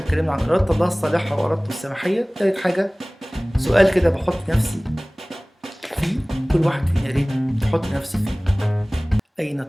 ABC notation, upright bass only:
X:1
M:4/4
L:1/8
Q:"Swing" 1/4=183
K:Ab
V:1 name="Upright bass" clef=bass
F,,2 B,, G,, A,,4- | A,,2 z6 | z4 B,, C, (3B,, A,, G,, | F,, =E,, G,, =A,, _A,, _E,, z2 |
z4 E, G,, C, E, | D, F,, B,, D, C, =A,, _A,, _G,, | G,, A,, _G,, =G,, A,, C,, E,, A,, |]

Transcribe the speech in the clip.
اتكلمنا عن إرادة الله الصالحة وإرادته السماحية. تالت حاجة سؤال كده بحط نفسي فيه كل واحد فينا يا ريت يحط نفسه فيه أين